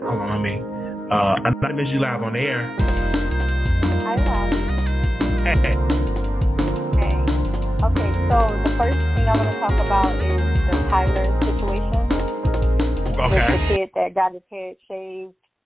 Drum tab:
CC |----------------|----------------|x---------------|----------------|
HH |----------------|----------------|x-x-x-x-x-x-x-x-|x-x-x-x-x-x-x-x-|
SD |----------------|----------------|-o--o--o----oo--|-o--o--o----o---|
BD |----------------|----------------|o---------o-----|o---------o--o--|

CC |----------------|----------------|----------------|----------------|
HH |x-x-x-x-x-x-x-x-|x-x-x-x-x-x-x-x-|x-x-x-x-x-x-x-x-|x-x-x-x-x-x-x-x-|
SD |-o--o--o----oo--|-o--o--o----o---|-o--o--o----oo--|-o--o--o----o---|
BD |o---------o-----|o---------o--o--|o---------o-----|o---------o--o--|

CC |----------------|----------------|
HH |x-x-x-x-x-x-x-x-|x-x-x-x-x-x-x-x-|
SD |-o--o--o----oo--|-o--o--o----o---|
BD |o---------o-----|o-o-------o--o--|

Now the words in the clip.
Hold on, let me. Uh, Anonymous, you live on air. Hi, Wally. Hey. Hey. Okay, so the first thing I want to talk about is the Tyler situation. Okay. With the kid that got his head shaved